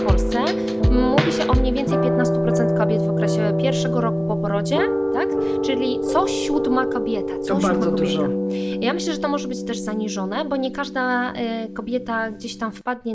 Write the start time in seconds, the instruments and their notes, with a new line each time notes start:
Already playing: tine electric piano A3 E4 G4 B4 C5
0.08 kick, shaker
0.32 tine electric piano A3 E4, shaker
0.36 tine electric piano G4 C5
0.47 closed hi-hat, shaker
0.68 shaker
0.80 tine electric piano A3 E4 G4, kick, shaker
0.86 tine electric piano A#4
0.92 tine electric piano B4
1.18 finger snap, snare, closed hi-hat, shaker
1.40 shaker
1.53 kick, shaker
1.76 shaker
1.87 tine electric piano E3 E4 G4
1.92 tine electric piano D5
2.47 tine electric piano E3 E4
2.51 tine electric piano G4 D5
3.17 tine electric piano E3 E4
3.21 tine electric piano G4 D5
4.72 tine electric piano D4 G4
4.78 tine electric piano A#4
5.32 tine electric piano D4 G4
5.37 tine electric piano A4
6.03 tine electric piano D4 G4
6.09 tine electric piano C5
6.51 tine electric piano D4 G4
6.56 tine electric piano A#4
7.49 tine electric piano G3
7.57 tine electric piano D4
7.64 tine electric piano F#4
7.72 tine electric piano B4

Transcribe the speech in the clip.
Polsce, mówi się o mniej więcej 15% kobiet w okresie pierwszego roku po porodzie, tak? Czyli co siódma kobieta. Co to bardzo kobieta. dużo. Ja myślę, że to może być też zaniżone, bo nie każda e, kobieta gdzieś tam wpadnie